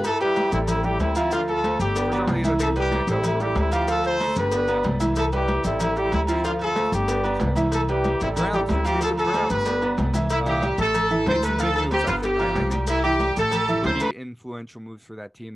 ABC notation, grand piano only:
X:1
M:4/4
L:1/8
Q:1/4=187
K:C
V:1 name="Grand piano"
z [G,GB]2 [G,GA]2 [G,GA]2 [F,Ff] | [F,Ff]2 [A,Ac]2 [B,Bd] [B,Bd]2 [E,Ee]- | [E,Ee] [G,GB]2 [G,GA]2 [G,GA]2 [F,Ff] | [F,Ff]2 [A,Ac]2 [B,Bd] [B,Bd]2 [E,Ee]- |
[E,Ee] [G,GB]2 [G,GA]2 [G,GA]2 [F,Ff] | [F,Ff]2 [A,Ac]2 [B,Bd] [B,Bd]2 [E,Ee]- | [E,Ee] [G,GB]2 [G,GA]2 [G,GA]2 [F,Ff] | [F,Ff]2 [A,Ac]2 [B,Bd] [B,Bd]2 [E,Ee] |
z [E,Ee] [G,Gg] [A,Aa]2 [E,Ee]2 [A,Aa] | [F,Ff]2 [Ccc'] [B,Bb]2 [F,Ff]2 [G,Gg]- | [G,Gg] [E,Ee] [G,Gg] [A,Aa]2 [E,Ee]2 [A,Aa] |]